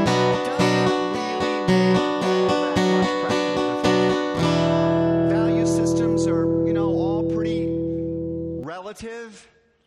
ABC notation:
X:1
M:4/4
L:1/8
Q:1/4=111
K:Em
V:1 name="Steel-string acoustic guitar"
[B,,F,B,DF] [B,DF] [B,,F,B,DF] [B,DF] [F,B,DF] [B,DF] [B,,F,B,DF] [B,DF] | [B,,F,B,DF] [B,DF] [B,,F,B,DF] [B,DF] [F,B,DF] [B,DF] [B,,F,B,DF] [B,DF] | [E,,B,,E,G,DE]8- | [E,,B,,E,G,DE]8 |]